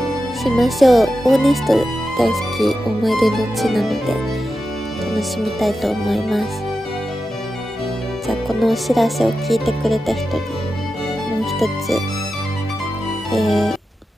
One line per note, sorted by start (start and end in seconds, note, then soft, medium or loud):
0.00 0.36 F#1 medium
0.00 0.33 F#2 soft
0.00 0.35 F#2 medium
0.00 0.24 B3 soft
0.00 0.14 D4 medium
0.00 0.25 E4 soft
0.00 0.37 A4 soft
0.00 0.25 B4 soft
0.00 0.36 A5 medium
0.00 0.38 A5 medium
0.14 0.37 C4 medium
0.36 0.81 E1 medium
0.36 0.81 E2 medium
0.36 0.79 E2 soft
0.36 1.28 B3 soft
0.36 0.81 G4 medium
0.36 0.48 B5 medium
0.36 0.50 B5 medium
0.48 0.60 C6 medium
0.48 0.59 C6 medium
0.59 0.64 B5 medium
0.59 0.71 B5 medium
0.71 0.82 A5 medium
0.71 0.83 A5 medium
0.82 1.27 F#1 medium
0.82 1.27 F#2 medium
0.82 1.24 F#2 soft
0.82 1.15 B3 soft
0.82 1.16 E4 soft
0.82 1.28 B4 soft
0.82 1.16 B4 soft
0.82 1.04 G5 medium
0.82 1.08 G5 medium
1.05 1.28 A5 medium
1.05 1.31 A5 medium
1.27 1.70 D2 soft
1.27 1.73 D2 medium
1.27 1.61 B3 soft
1.27 1.61 E4 soft
1.27 1.74 F#4 medium
1.27 1.73 A4 medium
1.27 1.62 B4 soft
1.27 1.39 B5 medium
1.27 1.41 B5 medium
1.40 1.52 C6 medium
1.40 1.51 C6 medium
1.51 1.64 B5 medium
1.51 1.62 B5 medium
1.62 1.74 A5 medium
1.73 2.18 E1 medium
1.73 2.18 E2 medium
1.73 2.15 E2 soft
1.73 2.19 E4 soft
1.73 2.18 G#4 medium
1.73 2.08 B5 medium
2.07 2.41 C6 medium
2.07 2.43 C6 medium
2.19 2.64 F#1 medium
2.19 2.61 F#2 soft
2.19 2.64 F#2 medium
2.19 2.52 B3 soft
2.19 2.65 D4 soft
2.19 2.52 E4 soft
2.19 2.41 G#4 soft
2.19 2.52 G#4 soft
2.41 2.64 F#4 medium
2.41 2.65 D6 medium
2.64 3.10 G#1 medium
2.64 3.07 G#2 soft
2.64 3.10 G#2 medium
2.64 2.98 B3 soft
2.64 3.11 B3 soft
2.64 2.87 E4 medium
2.64 2.98 E4 soft
2.64 2.98 G#4 soft
2.88 4.03 B4 medium
3.09 3.55 A1 medium
3.09 3.56 A2 medium
3.09 3.53 A2 soft
3.09 3.57 C4 soft
3.09 3.31 C6 medium
3.09 3.32 C6 medium
3.34 3.56 A5 medium
3.34 3.42 A5 medium
3.56 4.03 B1 soft
3.56 3.99 B2 soft
3.56 4.04 B2 medium
3.56 3.90 A3 soft
3.56 4.03 D4 soft
3.56 3.90 E4 soft
3.56 3.91 A4 soft
3.56 3.68 G5 medium
3.56 3.69 G5 medium
3.67 3.72 F#5 medium
3.67 3.78 F#5 medium
3.79 3.92 E5 medium
3.79 3.91 E5 soft
3.91 4.03 D5 medium
3.91 4.03 D5 soft
4.02 4.49 C2 soft
4.02 4.46 C3 soft
4.02 4.50 C3 medium
4.02 4.37 A3 soft
4.02 4.37 E4 soft
4.02 4.51 E4 soft
4.02 4.48 A4 soft
4.02 4.38 A4 soft
4.02 4.26 C5 medium
4.02 4.27 C5 medium
4.26 4.50 E5 medium
4.26 4.34 E5 medium
4.49 4.97 D2 medium
4.49 4.97 D3 medium
4.49 4.94 D3 soft
4.49 5.73 F#4 soft
4.49 5.69 A4 soft
4.49 5.43 D5 soft
4.49 5.43 D5 medium
4.97 5.45 F#2 soft
4.97 5.41 F#3 soft
4.97 5.46 F#3 soft
4.97 5.32 A3 soft
4.97 5.32 F#4 soft
4.97 5.32 A4 soft
5.44 5.92 E2 soft
5.44 5.91 E3 soft
5.44 5.88 E3 soft
5.44 5.79 A3 soft
5.44 5.79 F#4 soft
5.44 5.80 A4 soft
5.44 5.70 D5 medium
5.44 5.67 D5 medium
5.68 5.80 E5 soft
5.68 5.83 E5 medium
5.80 5.92 F#5 soft
5.80 5.93 F#5 medium
5.91 6.33 G1 soft
5.91 6.30 G2 soft
5.91 6.33 G2 soft
5.91 6.15 G4 soft
5.91 6.15 B4 soft
5.91 6.15 G5 soft
5.91 6.17 G5 medium
6.15 6.38 G4 soft
6.15 6.39 B4 soft
6.15 6.29 E5 medium
6.15 6.27 E5 soft
6.28 6.32 F#5 soft
6.28 6.40 F#5 soft
6.39 6.80 G1 soft
6.39 6.80 G2 soft
6.39 6.77 G2 soft
6.39 6.72 B3 soft
6.39 6.73 D4 soft
6.39 6.61 G4 soft
6.39 6.73 G4 soft
6.39 6.61 B4 soft
6.39 6.43 G5 soft
6.39 6.50 G5 medium
6.50 6.62 A5 soft
6.62 6.85 G4 soft
6.62 6.83 B4 soft
6.62 6.85 G5 soft
6.62 6.87 G5 medium
6.84 7.26 G1 soft
6.84 7.26 G2 soft
6.84 7.23 G2 soft
6.84 7.18 B3 soft
6.84 7.19 D4 soft
6.84 7.19 G4 soft
6.84 7.08 G4 soft
6.84 7.08 B4 soft
6.84 7.07 F#5 soft
6.84 7.10 F#5 medium
7.08 7.30 G4 soft
7.08 7.31 B4 soft
7.08 7.31 E5 soft
7.08 7.33 E5 medium
7.31 7.72 B1 soft
7.31 7.72 B2 soft
7.31 7.69 B2 soft
7.31 7.54 G4 soft
7.31 7.53 B4 soft
7.31 7.43 D5 soft
7.31 7.46 D5 medium
7.43 7.54 G5 soft
7.43 7.57 G5 medium
7.54 7.76 G4 soft
7.54 7.77 B4 soft
7.54 7.78 F#5 soft
7.54 7.78 F#5 medium
7.77 8.18 B1 soft
7.77 8.18 B2 soft
7.77 8.15 B2 soft
7.77 8.11 B3 soft
7.77 8.12 D4 soft
7.77 8.00 G4 soft
7.77 8.11 G4 soft
7.77 7.99 B4 soft
7.77 7.86 E5 soft
7.77 8.03 E5 medium
8.00 8.23 G4 soft
8.00 8.22 B4 soft
8.00 8.09 D5 soft
8.00 8.26 D5 medium
8.23 8.63 B1 soft
8.23 8.64 B2 soft
8.23 8.61 B2 soft
8.23 8.57 B3 soft
8.23 8.57 D4 soft
8.23 8.45 G4 soft
8.23 8.57 G4 soft
8.23 8.31 A4 medium
8.23 8.48 A4 medium
8.23 8.46 B4 soft
8.46 8.69 G4 soft
8.46 8.60 B4 medium
8.46 8.58 B4 soft
8.46 8.69 B4 soft
8.58 8.69 C5 soft
8.58 8.68 C5 soft
8.68 9.09 D2 soft
8.68 9.06 D3 soft
8.68 9.10 D3 medium
8.68 8.91 F#4 soft
8.68 8.92 A4 soft
8.68 8.77 D5 medium
8.68 8.92 D5 medium
8.92 9.15 F#4 soft
8.92 9.15 A4 soft
8.92 9.06 B4 medium
8.92 9.04 B4 soft
9.05 9.14 C5 soft
9.05 9.16 C5 soft
9.14 9.55 D2 soft
9.14 9.52 D3 soft
9.14 9.55 D3 soft
9.14 9.48 A3 soft
9.14 9.48 D4 soft
9.14 9.48 F#4 soft
9.14 9.37 F#4 soft
9.14 9.38 A4 soft
9.14 9.19 D5 medium
9.14 9.27 D5 soft
9.26 9.37 E5 soft
9.26 9.32 E5 soft
9.37 9.59 F#4 soft
9.37 9.61 A4 soft
9.37 9.60 D5 soft
9.37 9.46 D5 medium
9.59 10.00 D2 soft
9.59 9.98 D3 soft
9.59 10.01 D3 soft
9.59 9.93 A3 soft
9.59 9.93 D4 soft
9.59 9.83 F#4 soft
9.59 9.94 F#4 soft
9.59 9.83 A4 soft
9.59 9.68 C5 medium
9.59 9.84 C5 soft
9.83 10.06 F#4 soft
9.83 10.06 A4 soft
9.83 9.91 B4 medium
9.83 10.06 B4 soft
10.05 10.46 F#1 medium
10.05 10.43 F#2 soft
10.05 10.46 F#2 medium
10.05 10.28 D4 soft
10.05 10.17 A4 medium
10.05 10.11 A4 medium
10.05 10.28 A4 soft
10.17 10.27 D5 medium
10.17 10.29 D5 soft
10.28 10.51 D4 soft
10.28 10.50 A4 soft
10.28 10.51 C5 medium
10.28 10.52 C5 medium
10.49 10.91 F#1 soft
10.49 10.92 F#2 soft
10.49 10.89 F#2 soft
10.49 10.84 A3 soft
10.49 10.73 D4 soft
10.49 10.85 D4 soft
10.49 10.73 A4 soft
10.49 10.85 A4 soft
10.49 10.73 B4 medium
10.49 10.74 B4 medium
10.73 10.96 D4 soft
10.73 10.96 A4 medium
10.73 10.97 A4 soft
10.73 10.96 A4 soft
10.96 11.37 F#1 medium
10.96 11.34 F#2 soft
10.96 11.37 F#2 medium
10.96 11.30 A3 soft
10.96 11.30 D4 soft
10.96 11.19 D4 soft
10.96 11.18 A4 soft
10.96 11.30 A4 soft
10.96 11.18 F#5 medium
10.96 11.20 F#5 medium
11.18 11.41 D4 soft
11.18 11.42 A4 soft
11.18 11.26 A5 medium
11.18 11.42 A5 medium
11.42 11.83 G1 medium
11.42 11.80 G2 soft
11.42 11.83 G2 medium
11.42 11.64 D4 medium
11.42 11.64 G4 soft
11.42 11.65 B5 medium
11.42 11.66 B5 medium
11.64 11.87 D4 soft
11.64 11.87 G4 soft
11.64 11.88 C6 medium
11.64 11.87 C6 medium
11.87 12.29 G1 medium
11.87 12.29 G2 medium
11.87 12.26 G2 soft
11.87 12.10 D4 soft
11.87 12.22 D4 soft
11.87 12.10 G4 soft
11.87 12.23 D5 soft
11.87 12.09 D6 medium
11.87 12.11 D6 medium
12.10 12.32 D4 soft
12.10 12.34 G4 soft
12.10 12.35 E6 medium
12.10 12.34 E6 medium
12.33 12.74 G1 medium
12.33 12.71 G2 soft
12.33 12.75 G2 medium
12.33 12.55 D4 soft
12.33 12.67 D4 soft
12.33 12.57 G4 medium
12.33 12.67 D5 soft
12.33 12.47 D6 medium
12.33 12.45 D6 medium
12.45 12.56 C6 medium
12.56 12.79 D4 soft
12.56 12.79 G4 soft
12.56 12.61 B5 medium
12.68 12.79 D6 medium
12.68 12.74 D6 medium
12.79 13.20 G1 medium
12.79 13.17 G2 soft
12.79 13.20 G2 medium
12.79 13.01 E4 soft
12.79 13.01 G4 medium
12.79 12.87 C6 medium
12.79 13.03 C6 medium
13.02 13.24 E4 soft
13.02 13.24 G4 soft
13.02 13.27 B5 medium
13.02 13.26 B5 medium
13.25 13.66 G1 medium
13.25 13.62 G2 soft
13.25 13.66 G2 medium
13.25 13.46 E4 soft
13.25 13.58 E4 soft
13.25 13.47 G4 soft
13.25 13.58 C5 soft
13.25 13.47 A5 medium
13.25 13.48 A5 medium
13.47 13.69 E4 soft
13.47 13.71 G4 soft
13.47 13.71 G5 medium
13.47 13.72 G5 medium
13.70 13.76 G1 medium
13.70 13.76 G2 soft
13.70 13.76 G2 medium
13.70 13.76 E4 soft
13.70 13.76 G4 soft
13.70 13.76 C5 soft
13.70 13.76 D5 medium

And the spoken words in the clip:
しましょう。オーネスト大好き思い出の地なので楽しみたいと思います。じゃあこのお知らせを聞いてくれた人にもう一つ。えー、